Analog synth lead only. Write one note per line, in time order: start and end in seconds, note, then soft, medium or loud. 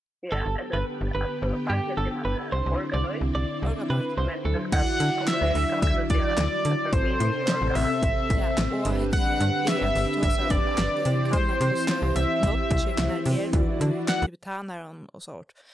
4.73 5.24 F#5 loud
5.28 5.79 E5 loud
5.83 5.95 E5 loud
6.10 6.94 D5 loud
6.93 7.77 C5 medium
7.75 8.85 E5 medium
9.13 9.70 F#5 loud
9.68 10.22 E5 loud
10.23 10.52 E5 loud
10.51 11.33 D5 loud
11.33 12.12 C5 medium
12.16 13.22 E5 medium
14.08 14.27 F#5 medium